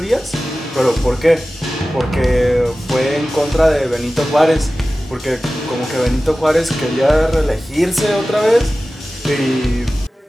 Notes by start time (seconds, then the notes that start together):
0.09 open hi-hat
0.33 snare, open hi-hat
0.73 open hi-hat
0.96 kick, open hi-hat
1.37 open hi-hat
1.62 snare
1.81 high tom
2.01 mid tom
2.13 floor tom
2.24 kick, open hi-hat
2.65 open hi-hat
2.89 snare, open hi-hat
3.29 open hi-hat
3.52 kick, open hi-hat
3.93 open hi-hat
4.16 snare, open hi-hat
4.56 kick, open hi-hat
4.80 kick, open hi-hat
5.20 open hi-hat
5.43 snare, open hi-hat
5.83 open hi-hat
6.06 kick, open hi-hat
6.46 open hi-hat
6.70 snare, open hi-hat
7.10 kick, open hi-hat
7.33 kick, open hi-hat
7.74 open hi-hat
7.97 snare, open hi-hat
8.37 open hi-hat
8.61 kick, open hi-hat
9.00 open hi-hat
9.24 snare, open hi-hat
9.64 kick, open hi-hat
9.88 kick, open hi-hat